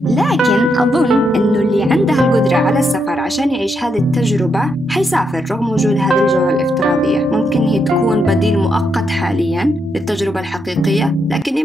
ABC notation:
X:1
M:4/4
L:1/8
Q:"Swing 16ths" 1/4=84
K:Ddor
V:1 name="Tine electric piano"
z [B,B]2 [A,A]2 z c [Dd]- | [Dd]4- [Dd] z3 | z [Cc]2 [Dd]3 [Ff] [Ee]- | [Ee]2 z6 |]
V:2 name="Tine electric piano" clef=bass
[D,F,C]3 z2 [D,F,C] [C,F,C]2 | z3 [C,E,B,]4- [C,E,B,] | [D,F,C]4- [D,F,C] [D,F,C] z [G,,F,B,] | z6 [_E,_G,_D] z |]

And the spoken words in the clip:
لكن أظن أنه اللي عنده القدرة على السفر عشان يعيش هذه التجربة. حيسافر رغم وجود هذه الجولة الافتراضية؟ ممكن هي تكون بديل مؤقت حاليا للتجربة الحقيقية لكني